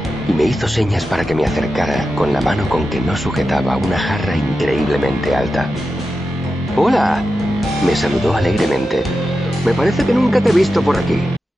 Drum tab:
CC |----------------|----------------|x---------------|
RD |----------------|----------------|----b---b---b---|
SD |----o-----------|--------oo------|----o-------o---|
T1 |----------------|-----------o----|----------------|
T2 |--------o-----o-|------o-----o---|----------------|
FT |o---ooo-oo-o--o-|o---ooo-------oo|----------------|
BD |o-----o---o---o-|o---------------|o-----o---o---o-|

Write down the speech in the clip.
y me hizo señas para que me acercara con la mano con que no sujetaba una jarra increíblemente alta. Hola. me saludó alegremente. Me parece que nunca te he visto por aquí.